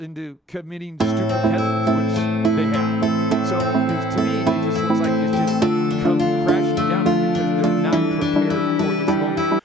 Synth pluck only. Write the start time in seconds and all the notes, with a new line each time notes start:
1.00 A3 C4 E4
1.44 A3 C4 E4
1.87 A3 C4 E4
2.44 A3 C4 E4
3.02 A3 C4 E4
3.31 A3 C4 E4
3.74 A3 C4 E4
4.17 A3 C4 E4
4.46 A3 C4 E4
4.89 A3 C4 E4
5.62 A3 D4 F4
6.05 A3 D4 F4
6.48 A3 D4 F4
7.05 A3 D4 F4
7.63 A3 D4 F4
7.92 G3 D4 E4
8.35 G3 D4 E4
8.79 G3 D4 E4
9.07 G3 D4 E4
9.51 G3 D4 E4